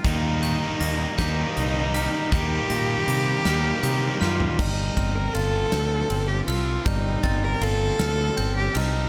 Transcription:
<<
  \new Staff \with { instrumentName = "Glockenspiel" } { \time 6/8 \key f \mixolydian \tempo 4. = 53 r8 g'''8 bes'''8 g'''4 f'''8 | g'''8 bes'''4 f'''8 g'''8 f'''8 | r8 f'''8 a'''8 g'''4 f'''8 | g'''8 a'''4 f'''8 g'''8 f'''8 | }
  \new Staff \with { instrumentName = "Cello" } { \time 6/8 \key f \mixolydian ees'4. ees'4. | g'2~ g'8 f'8 | ees'8. bes'16 a'4~ a'16 g'16 f'8 | ees'8. bes'16 a'4~ a'16 g'16 ees'8 | }
  \new Staff \with { instrumentName = "Clean electric guitar" } { \time 6/8 \key f \mixolydian ees8 ees8 bes8 g'8 ees'8 g'8 | ees8 ees8 bes8 g'8 ees'8 g'8 | g8 c'8 f'8 a'8 c'8 a'8 | g8 c'8 f'8 a'8 c'8 a'8 | }
  \new Staff \with { instrumentName = "Distorted electric guitar" } { \clef bass \time 6/8 \key f \mixolydian <ees g bes ees'>4. <ees g bes ees'>4. | <ees g bes ees'>4. <ees g bes ees'>4. | r2. | r2. | }
  \new Staff \with { instrumentName = "Fingered electric bass" } { \clef bass \time 6/8 \key f \mixolydian ees,4 ees,8 ees,8 c,4 | ees,8 bes,8 c8 ees,8 c8 fis,8 | g,,8 g,,8 g,,8 d,8 g,,8 c,8 | g,,8 g,,8 g,,8 d,8 g,,8 c,8 | }
  \new DrumStaff \with { instrumentName = "Drums" } \drummode { \time 6/8 <hh bd>8 hh8 hh8 <hh bd sn>8 hh8 hh8 | <hh bd>8 hh8 hh8 <hh sn>8 hh8 sn16 tomfh16 | <cymc bd>8 <bd cymr>8 cymr8 <cymr sn>8 cymr8 cymr8 | <bd cymr>8 <bd cymr>8 cymr8 <cymr sn>8 cymr8 cymr8 | }
>>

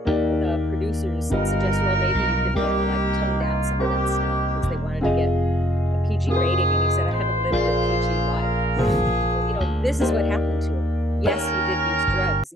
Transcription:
<<
  \new Staff \with { instrumentName = "Grand piano" } { \time 6/8 \key ees \major \tempo 4. = 48 <bes ees' g' d''>4~ <bes ees' g' d''>16 r16 <b f' g' dis''>4~ <b f' g' dis''>16 r16 | <c' g' bes' d'' ees''>4~ <c' g' bes' d'' ees''>16 r16 <c' g' bes' c''>4~ <c' g' bes' c''>16 r16 | <c' f' aes' ees''>4~ <c' f' aes' ees''>16 r16 <c' f' aes' bes' c''>4~ <c' f' aes' bes' c''>16 r16 | <bes f' aes' d''>4~ <bes f' aes' d''>16 r16 <bes f' aes' c''>4~ <bes f' aes' c''>16 r16 |
<bes ees' g' c'' d''>4~ <bes ees' g' c'' d''>16 r16 <bes ees' g' des''>4~ <bes ees' g' des''>16 r16 | }
  \new Staff \with { instrumentName = "Grand piano" } { \clef bass \time 6/8 \key ees \major ees4. g,4. | c4. r4. | r2. | bes,4. r4. |
ees4. ees4. | }
  \new Staff \with { instrumentName = "Horn section" } { \time 6/8 \key ees \major << { r4. ais'4. | g'4 f'8 g'4 r8 | r4. aes'4 c''8 | c''4 bes'8 aes'4 r8 |
r4. bes'4. | } \\ { r4. <dis' f'>4. | <bes ees'>4. <bes ees'>4. | r4. <c' ees'>4. | <f' aes'>4. <d' f'>4. |
r4. <des' g'>4. | } >> }
  \new Staff \with { instrumentName = "Slap bass" } { \clef bass \time 6/8 \key ees \major ees,4. g,,4 b,,8 | c,2~ c,8 fes,,8 | f,,2~ f,,8 a,,8 | bes,,2~ bes,,8 d,8 |
ees,4. ees,4 g,,8 | }
>>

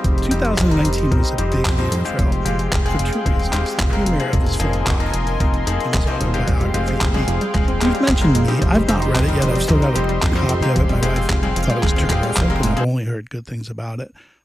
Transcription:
<<
  \new Staff \with { instrumentName = "Analog synth pad" } { \time 4/4 \key f \minor \tempo 4 = 112 << { c'''1~ | c'''1 | c'''1 | c'''1~ |
c'''1~ | c'''1 | } \\ { <g' c'' ees''>1 | <aes' f'' g''>1 | <bes' ees'' aes''>1 | <aes' f'' g''>1 |
<g' c'' ees''>1 | <aes' f'' g''>1 | } >> }
  \new Staff \with { instrumentName = "Grand piano" } { \time 4/4 \key f \minor <g c' ees' g'>8 <g c' ees' g'>8 r16 <g c' ees' bes'>8. <g c' ees' bes'>8 <g c' ees' g'>8 r16 <g c' ees' c''>8 <aes c' f' g'>16~ | <aes c' f' g'>8 <aes c' f' g'>8 r16 <aes c' f' aes'>8. <aes c' f' aes'>8 <aes c' f' g'>8 r16 <aes c' f' bes'>8 <f bes c' ees' aes'>16~ | <f bes c' ees' aes'>8 <f bes c' ees' aes'>8 r16 <f bes c' ees' bes'>8. <f bes c' ees' bes'>8 <f bes c' ees' aes'>8 r16 <f bes c' ees' c''>8 <aes c' f' g'>16~ | <aes c' f' g'>8 <aes c' f' g'>8 r16 <aes c' f' aes'>8. <aes c' f' aes'>8 <aes c' f' g'>8 r16 <aes c' f' bes'>8 <g c' ees' g'>16~ |
<g c' ees' g'>8 <g c' ees' g'>8 r16 <g c' ees' bes'>8. <g c' ees' bes'>8 <g c' ees' g'>8 r16 <g c' ees' c''>8 <aes c' f' g'>16~ | <aes c' f' g'>8 <aes c' f' g'>8 r16 <aes c' f' aes'>8. <aes c' f' aes'>8 <aes c' f' g'>8 r16 <aes c' f' bes'>8 <f bes c' ees' aes'>16 | }
  \new Staff \with { instrumentName = "Synth arpeggio sound" } { \clef bass \time 4/4 \key f \minor r1 | r1 | r1 | f16 g16 aes16 c'16 aes16 g16 f16 g16 aes16 c'16 aes16 g16 f16 g16 aes16 c'16 |
ees16 g16 c'16 ees'16 c'16 g16 ees16 g16 c'16 ees'16 c'16 g16 ees16 g16 c'16 ees'16 | f16 g16 aes16 c'16 aes16 g16 f16 g16 aes16 c'16 aes16 g16 f16 g16 aes16 c'16 | }
  \new Staff \with { instrumentName = "Analog synth bass" } { \clef bass \time 4/4 \key f \minor f,,8 f,,8 f,,8 f,,8 f,8 f,,8 f,8 f,8 | f,,8 f,,8 f,,8 f,,8 ees,,8 ees,,8 f,,8 f,,8 | f,,8 f,,8 f,,8 f,,8 f,,8 f,,8 ees,,8 ees,,8 | f,,8 f,,8 f,,8 f,,8 ees,,8 ees,,8 f,,8 f,,8 |
f,,8 f,,8 f,,8 f,,8 f,8 f,,8 f,8 f,8 | f,,8 f,,8 f,,8 f,,8 ees,,8 ees,,8 f,,8 f,,8 | }
  \new DrumStaff \with { instrumentName = "Drums" } \drummode { \time 4/4 <hh bd>16 hh16 hh16 hh16 <hc hh bd>16 hh16 hh16 hh16 <hh bd>16 hh16 hh16 hh16 <hc hh bd>16 hh16 hh16 hh16 | <hh bd>16 hh16 hh16 hh16 <hc hh bd>16 hh16 hh16 hh16 <hh bd>16 hh16 <hc hh>16 hh16 <hc hh bd>16 hh16 hh16 hh16 | <hh bd>16 hh16 hh16 hh16 <hc hh bd>16 hh16 hh16 hh16 <hh bd>16 hh16 hh16 hh16 <hc hh bd>16 hh16 hh16 hh16 | <hh bd>16 hh16 hh16 hh16 <hc hh bd>16 hh16 hh16 hh16 <hc hh bd>16 hh16 <hc hh>16 hh16 <hc hh bd>16 hh16 hh16 hh16 |
<hh bd>16 hh16 hh16 hh16 <hc hh bd>16 hh16 hh16 hh16 <hc hh bd>16 hh16 hh16 hh16 <hc hh bd>16 hh16 hh16 hh16 | <hh bd>16 hh16 hh16 hh16 <hc hh bd>16 hh16 hh16 hh16 <hc hh bd>16 hh16 <hc hh>16 hh16 <hc hh bd>16 hh16 hh16 hh16 | }
>>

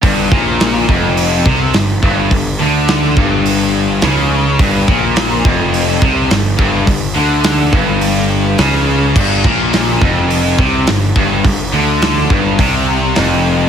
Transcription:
<<
  \new Staff \with { instrumentName = "Distorted electric guitar" } { \clef bass \time 4/4 \key c \mixolydian \tempo 4 = 105 g,8 bes,4 f,4 c8 g,8 g,8 | g,8 d4 g,4. cis4 | g,8 bes,4 f,4 c8 g,8 g,8 | g,8 d4 g,4. cis4 |
g,8 bes,4 f,4 c8 g,8 g,8 | g,8 d4 g,8 c4 f,4 | }
  \new Staff \with { instrumentName = "Overdriven electric guitar" } { \clef bass \time 4/4 \key c \mixolydian g,8 bes,4 f,4 c8 g,8 g,8 | g,8 d4 g,4. cis4 | g,8 bes,4 f,4 c8 g,8 g,8 | g,8 d4 g,4. cis4 |
g,8 bes,4 f,4 c8 g,8 g,8 | g,8 d4 g,8 c4 f,4 | }
  \new Staff \with { instrumentName = "Overdriven electric guitar" } { \clef bass \time 4/4 \key c \mixolydian g,8 bes,4 f,4 c8 g,8 g,8 | g,8 d4 g,4. cis4 | g,8 bes,4 f,4 c8 g,8 g,8 | g,8 d4 g,4. cis4 |
g,8 bes,4 f,4 c8 g,8 g,8 | g,8 d4 g,8 c4 f,4 | }
  \new Staff \with { instrumentName = "Picked electric bass" } { \clef bass \time 4/4 \key c \mixolydian g,,8 bes,,4 f,,4 c,8 g,,8 g,,8 | g,,8 d,4 g,,4. cis,4 | g,,8 bes,,4 f,,4 c,8 g,,8 g,,8 | g,,8 d,4 g,,4. cis,4 |
g,,8 bes,,4 f,,4 c,8 g,,8 g,,8 | g,,8 d,4 g,,8 c,4 f,,4 | }
  \new DrumStaff \with { instrumentName = "Drums" } \drummode { \time 4/4 <hho bd>8 bd8 <hho sn>8 bd8 hho8 bd8 <hho sn>8 bd8 | <hho bd>4 <hho sn>8 bd8 hho4 <hho sn>4 | <hho bd>8 bd8 <hho sn>8 bd8 hho8 bd8 <hho sn>8 bd8 | <hho bd>4 <hho sn>8 bd8 hho4 <hho sn>4 |
<cymc bd>8 bd8 <hho sn>8 bd8 hho8 bd8 <hho sn>8 bd8 | <hho bd>4 <hho sn>8 bd8 <hho bd>4 <hho sn>4 | }
>>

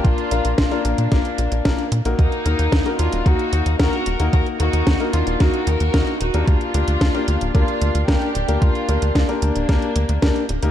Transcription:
<<
  \new Staff \with { instrumentName = "Grand piano" } { \time 4/4 \key ees \lydian \tempo 4 = 112 <bes d' f' bes'>8 <bes d' f' bes'>8. <bes d' f' bes'>8. <bes d' f' bes'>4 <bes d' f' bes'>16 r8 <bes ees' ges' bes'>16~ | <bes ees' ges' bes'>8 <bes ees' ges' bes'>8. <bes ees' ges' bes'>8. <bes ees' ges' bes'>4 <bes ees' ges' bes'>16 r8 <bes ees' ges' bes'>16~ | <bes ees' ges' bes'>8 <bes ees' ges' bes'>8. <bes ees' ges' bes'>8. <bes ees' ges' bes'>4 <bes ees' ges' bes'>16 r8 <bes d' g' bes'>16~ | <bes d' g' bes'>8 <bes d' g' bes'>8. <bes d' g' bes'>8. <bes d' g' bes'>4 <bes d' g' bes'>16 r8 <bes d' g' bes'>16~ |
<bes d' g' bes'>8 <bes d' g' bes'>8. <bes d' g' bes'>8. <bes d' g' bes'>4 <bes d' g' bes'>16 r8 <bes ees' g' bes'>16 | }
  \new Staff \with { instrumentName = "Violin section" } { \time 4/4 \key ees \lydian <d' f'>4 <d' f'>8 <bes d'>2 r8 | <bes ees'>4. <d' f'>8 <ees' ges'>4 <ges' bes'>4 | <ges' bes'>8 <ees' ges'>4 <d' f'>8 <ees' ges'>8 <ges' bes'>4 <ees' ges'>8 | <d' f'>2 <d' f'>4 <d' g'>4 |
<d' f'>4 <d' f'>8 <bes d'>2 r8 | }
  \new Staff \with { instrumentName = "Analog synth bass" } { \clef bass \time 4/4 \key ees \lydian bes,,16 r16 bes,,16 bes,,16 bes,,16 r16 bes,,16 bes,16 bes,,16 r16 bes,,16 bes,,16 bes,,16 r16 bes,16 bes,,16 | ees,16 r16 ees,16 ees,16 ees,16 r16 ees,16 ees,,16 ees,16 r16 ees,16 ees,16 ees,16 r16 ees,,16 ees,16 | ees,16 r16 ees,16 ees,16 ees,16 r16 ees,16 ees,,16 ees,16 r16 ees,16 ees,16 ees,16 r16 ees,,16 ees,16 | d,16 r16 d,16 d,16 d,16 r16 d,16 d,,16 d,16 r16 d,16 d,16 d,16 r16 d,,16 d,16 |
d,16 r16 d,16 d,16 d,16 r16 d,16 d,,16 d,16 r16 d,16 d,16 d,16 r16 d,,16 d,16 | }
  \new DrumStaff \with { instrumentName = "Drums" } \drummode { \time 4/4 <hh bd>16 hh16 hh16 hh16 <hh bd sn>16 hh16 hh16 hh16 <hh bd sn>16 hh16 hh16 hh16 <hh bd sn>16 hh16 hh16 hh16 | <hh bd>16 hh16 hh16 hh16 <hh bd sn>16 hh16 hh16 hh16 <hh bd>16 hh16 hh16 hh16 <hh bd sn>16 hh16 hh16 hh16 | <hh bd>16 hh16 hh16 hh16 <hh bd sn>16 hh16 hh16 hh16 <hh bd sn>16 hh16 hh16 hh16 <hh bd sn>16 hh16 hh16 hh16 | <hh bd>16 hh16 hh16 hh16 <hh bd sn>16 hh16 hh16 hh16 <hh bd>16 hh16 hh16 hh16 <hh bd sn>16 hh16 hh16 hh16 |
<hh bd>16 hh16 hh16 hh16 <hh bd sn>16 hh16 hh16 hh16 <hh bd sn>16 hh16 hh16 hh16 <hh bd sn>16 hh16 hh16 hh16 | }
>>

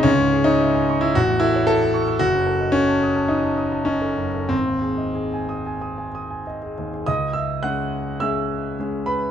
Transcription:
\new Staff \with { instrumentName = "Grand piano" } { \time 4/4 \key cis \minor \tempo 4 = 106 << { cis'8. dis'4 e'16 fis'8 e'8 a'4 | fis'4 cis'4 dis'4 cis'4 | bis2. r4 | <dis'' dis'''>8 <e'' e'''>8 <fis'' fis'''>4 <e'' e'''>4. <b' b''>8 | } \\ { cis,16 gis,16 gis'16 cis''16 e''16 gis''16 cis'''16 e'''16 a,,16 e,16 a'16 cis''16 e''16 a''16 cis'''16 e'''16 | fis,,16 fis,16 a'16 dis''16 a'16 a''16 dis'''16 a''16 dis'''16 a''16 dis'''16 a''16 dis''16 a'16 fis,16 a'16 | gis,,16 dis,16 gis'16 dis''16 gis'16 gis''16 dis'''16 gis''16 dis'''16 gis''16 dis'''16 gis''16 dis''16 gis'16 dis,16 gis'16 | cis,4 <gis cis' gis'>4 <gis cis' gis'>4 <gis cis' gis'>4 | } >> }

